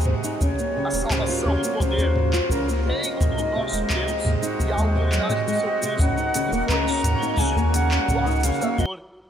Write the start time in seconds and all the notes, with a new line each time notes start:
Already playing: D#2 C3 G#3 F#4
0.01 shaker
0.03 C3 C5, mid tom, shaker
0.24 D#4, shaker
0.41 D#2 C#3 F#3 C#5, kick, shaker
0.59 A#3, shaker
0.77 C#3 A#3
0.93 D#1 C#4, shaker
1.01 F4
1.10 C#3 C5, kick, clap, mid tom, shaker
1.29 F4, shaker
1.45 D#2 C#3 C#5
1.64 A#3, shaker
1.80 C#3 C5, kick, shaker
1.98 D#2 C#4, shaker
2.16 C#3, mid tom
2.33 F4, clap, shaker
2.50 C#2 C#3 A#4, kick, shaker
2.69 A#3, shaker
2.86 C#3 D#5
3.03 C#4, shaker
3.20 D#2 C3 G#3, kick, mid tom, shaker
3.38 D#4, shaker
3.56 C3
3.68 C4
3.72 D#1 G#3, shaker
3.90 C3, kick, clap, shaker
4.08 C4, shaker
4.25 D#2 C3, mid tom
4.42 D#4 F#4, shaker
4.60 C3, kick, shaker
4.77 D#2 G#3, shaker
4.95 C3 D#5
5.12 F#3, clap, shaker
5.29 C4, mid tom, shaker
5.47 G#3, shaker
5.65 C4
5.82 C3, shaker
5.99 D#2 C#3 D#3 F#5, kick, mid tom, shaker
6.17 D#4, shaker
6.34 C#3, closed hi-hat, shaker
6.48 D#1 A#3
6.53 A#3, shaker
6.69 C#3 A#5, kick, clap, shaker
6.87 C#4, shaker
7.04 D#2 C#3, closed hi-hat, mid tom, shaker
7.14 C#5
7.22 D#4, shaker
7.37 C#3 G#5, kick, shaker
7.56 D#2 A#3, shaker
7.74 C#3 F#5, closed hi-hat, shaker
7.91 C#4, clap, shaker
8.08 C#2 C#3, kick, mid tom, shaker
8.26 D#4, shaker
8.31 shaker
8.35 shaker
8.40 closed hi-hat, shaker
8.44 C#3 F5, shaker
8.62 A#3, shaker
8.78 C#2 C3 D#5, kick, shaker